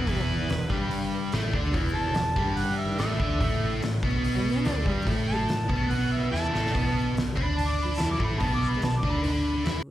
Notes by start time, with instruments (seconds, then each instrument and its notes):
Already playing: harmonica B4
0.07 picked electric bass E1, overdriven electric guitar E2 E3, kick, open hi-hat
0.49 picked electric bass E1, overdriven electric guitar E2, snare, open hi-hat
0.69 picked electric bass G1, overdriven electric guitar G2 G3, kick
0.91 open hi-hat
1.32 picked electric bass A1, overdriven electric guitar A2 A3, snare, open hi-hat
1.53 picked electric bass D2, overdriven electric guitar D3 D4, kick
1.72 picked electric bass E1, overdriven electric guitar E2 E3, kick, open hi-hat
1.94 harmonica A5
2.15 picked electric bass E1, overdriven electric guitar E2, snare, open hi-hat
2.36 picked electric bass G1, overdriven electric guitar G2 G3, kick
2.57 harmonica F#5, open hi-hat
2.78 harmonica E5
2.98 picked electric bass A1, overdriven electric guitar A2 A3, harmonica E5, snare, open hi-hat
3.20 picked electric bass D2, overdriven electric guitar D3 D4, kick
3.40 picked electric bass A1, overdriven electric guitar A2 A3, kick, open hi-hat
3.82 picked electric bass A1, overdriven electric guitar A2, snare, open hi-hat
4.03 picked electric bass B1, overdriven electric guitar B2 B3, kick
4.24 open hi-hat
4.65 picked electric bass D2, overdriven electric guitar D3 D4, snare, open hi-hat
4.85 picked electric bass G1, overdriven electric guitar G2 G3, kick
5.05 picked electric bass A1, overdriven electric guitar A2 A3, kick, open hi-hat
5.28 harmonica A5
5.49 picked electric bass A1, overdriven electric guitar A2, snare, open hi-hat
5.68 picked electric bass B1, overdriven electric guitar B2 B3, kick
5.91 harmonica F#5, open hi-hat
6.11 harmonica E5
6.31 picked electric bass E2, overdriven electric guitar E3 E4, harmonica A5, snare
6.53 picked electric bass A1, overdriven electric guitar A2 A3, snare
6.66 snare
6.73 picked electric bass B1, overdriven electric guitar B2 B3, kick, open hi-hat
7.15 picked electric bass B1, overdriven electric guitar B2, snare, open hi-hat
7.36 picked electric bass D2, overdriven electric guitar D3 D4, kick
7.43 harmonica B5
7.57 harmonica A5, open hi-hat
7.68 harmonica D6
7.84 harmonica B5
7.98 picked electric bass E2, overdriven electric guitar E3 E4, harmonica A5, snare, open hi-hat
8.11 harmonica D6
8.18 picked electric bass A1, overdriven electric guitar A2 A3, kick
8.24 harmonica B5
8.38 picked electric bass B1, overdriven electric guitar B2 B3, harmonica A5, kick, open hi-hat
8.54 harmonica D6
8.69 harmonica B5
8.81 picked electric bass B1, overdriven electric guitar B2, harmonica A5, snare, open hi-hat
8.99 harmonica D6
9.03 picked electric bass D2, overdriven electric guitar D3 D4, kick
9.10 harmonica B5
9.24 open hi-hat
9.64 picked electric bass E2, overdriven electric guitar E3 E4, snare, open hi-hat